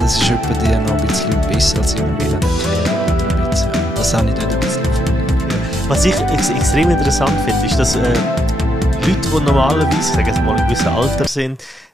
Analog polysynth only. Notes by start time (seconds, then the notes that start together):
Already playing: A3 C4 E4 A4
0.44 A3 D4 F#4 A4
2.42 B3 E4 G4 B4
4.18 C4 E4 A4 C5
5.95 B3 D4 G4 B4
7.71 C4 E4 A4 C5
9.48 B3 E4 G4 B4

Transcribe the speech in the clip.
Das ist etwa die noch ein bisschen besser als immer wollen erklären oder ein bisschen. Ja. Das habe ich dort ein bisschen gefunden. Ja. Was ich ex extrem interessant finde, ist, dass äh, Leute, die normalerweise, ich sage jetzt mal, in gewissem Alter sind,